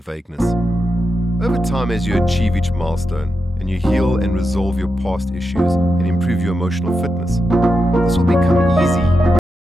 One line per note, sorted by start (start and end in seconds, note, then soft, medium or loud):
0.39 2.09 A#1 medium
0.39 1.45 A#3 medium
0.39 1.46 C#4 soft
0.39 1.47 F4 medium
1.47 2.12 A#3 soft
1.47 2.13 C#4 soft
1.47 2.13 F4 medium
2.11 3.82 F1 medium
2.11 3.81 G#3 medium
2.11 3.82 C4 medium
2.11 3.83 F4 medium
3.84 5.54 C2 medium
3.84 5.53 F#3 medium
3.84 5.54 C4 medium
3.84 5.55 D#4 medium
5.56 7.26 F2 medium
5.56 6.83 A3 medium
5.56 6.84 C4 medium
5.56 6.85 F4 medium
6.86 7.30 A3 soft
6.86 7.30 C4 soft
6.86 7.30 F4 soft
7.29 8.12 A#1 medium
7.50 7.58 A#3 medium
7.50 7.59 C#4 medium
7.50 7.59 F4 medium
7.62 7.82 A#3 medium
7.62 7.82 C#4 medium
7.62 7.83 F4 medium
7.93 8.14 A#3 medium
7.93 8.14 C#4 medium
7.93 8.15 F4 medium
7.93 8.38 A#4 medium
8.16 8.98 F2 medium
8.27 8.40 A#3 medium
8.27 8.40 C#4 medium
8.27 8.41 F4 medium
8.34 8.55 C#5 medium
8.49 8.68 A#3 medium
8.49 8.69 C#4 medium
8.49 8.69 F4 medium
8.56 8.80 C#5 medium
8.77 9.02 A#3 medium
8.77 9.02 C#4 medium
8.77 9.19 D#5 medium
8.81 9.03 F4 medium
9.02 9.39 F1 medium
9.20 9.39 D#5 medium
9.24 9.31 G#3 medium
9.24 9.31 C4 medium
9.24 9.32 F4 medium
9.35 9.39 G#3 medium
9.35 9.39 C4 medium